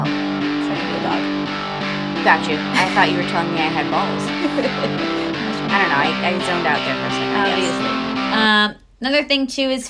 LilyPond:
\new Staff \with { instrumentName = "Overdriven electric guitar" } { \clef bass \time 4/4 \key c \major \tempo 4 = 85 <g, d>8 <g, d>8 <g, e>8 <g, d>8 <g, d>8 <g, d>8 <g, e>8 <g, d>8 | <g, d>8 <g, d>8 <g, e>8 <g, d>8 <g, d>8 <g, d>8 <g, e>8 <g, d>8 | <c g>8 <c g>8 <c a>8 <c g>8 <c g>8 <c g>8 <c a>8 <c g>8 | }